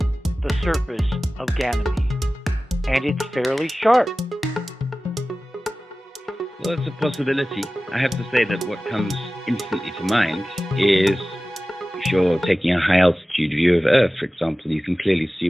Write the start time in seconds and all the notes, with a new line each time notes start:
0.01 G#4, kick
0.25 G#1, kick, closed hi-hat, low conga
0.38 G#1
0.50 finger snap, kick, cross-stick, high tom
0.63 G#1 G#4, low conga
0.74 G#1 F#4, closed hi-hat
0.99 G#4, kick
1.12 G#4, cross-stick, high tom, low conga
1.23 G#1, kick, closed hi-hat
1.48 finger snap, kick
1.61 finger snap
1.73 G#1 G#4, closed hi-hat
1.86 G#1 F#4, cross-stick
1.97 kick
2.10 G#4, high tom
2.22 G#1 G#4, closed hi-hat
2.46 finger snap, kick, cross-stick
2.71 D#1, closed hi-hat, low conga
2.84 G#1 G#4
2.96 F#4
3.09 high tom, low conga
3.20 G#4, cross-stick, closed hi-hat
3.33 G#4
3.45 finger snap
3.58 finger snap
3.69 closed hi-hat
3.82 cross-stick
3.94 G#4
4.07 F#4
4.19 closed hi-hat, low conga
4.32 G#4
4.43 D#4, finger snap, high tom
4.56 cross-stick, low conga
4.68 closed hi-hat
4.81 high tom
4.92 F#4, cross-stick
5.05 low conga
5.17 G#4, closed hi-hat, high tom
5.27 F#4 B4
5.54 G#4
5.66 G#4, cross-stick, closed hi-hat
6.15 closed hi-hat
6.28 G#4, cross-stick
6.40 F#4 G#5
6.65 G#4, closed hi-hat, low conga
6.77 G#4, high tom
7.02 cross-stick, low conga
7.14 closed hi-hat
7.38 G#4
7.51 F#4
7.63 cross-stick, closed hi-hat
7.76 G#4
7.88 G#4
8.12 closed hi-hat, high tom, low conga
8.37 cross-stick
8.50 G#4, low conga
8.61 F#4, closed hi-hat
8.86 G#4
8.99 G#4, cross-stick, low conga
9.10 closed hi-hat, high tom
9.60 G#4, closed hi-hat
9.72 F#4, cross-stick
9.97 G#4
10.09 G#4, closed hi-hat
10.33 cross-stick
10.58 closed hi-hat, low conga
10.71 G#4, high tom
10.82 F#4
10.95 low conga
11.07 G#4, cross-stick, closed hi-hat, high tom
11.20 G#4
11.56 closed hi-hat
11.69 cross-stick
11.81 G#4
11.94 F#4
12.05 closed hi-hat, high tom, low conga
12.18 G#4
12.30 B4
12.43 A#4, cross-stick, low conga